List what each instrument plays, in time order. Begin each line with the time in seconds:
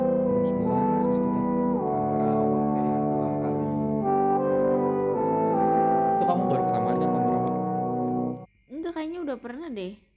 Already playing: tuba E2, euphonium E3, trombone section G3, french horn section B3, cornet C5
0.25 cornet B4
0.65 cornet A4
1.03 cornet B4
1.78 tuba D2, euphonium A3, trombone section A3, french horn section D4, cornet F#4
4.02 tuba G1, euphonium G3, trombone section B3, french horn section D4, cornet G4
4.37 cornet C5
4.76 cornet B4
5.14 tuba A1, euphonium E3, trombone section A3, french horn section C4, cornet A4
5.54 cornet G4
6.30 tuba B1, euphonium D#3, trombone section F#3, french horn section B3, cornet F#4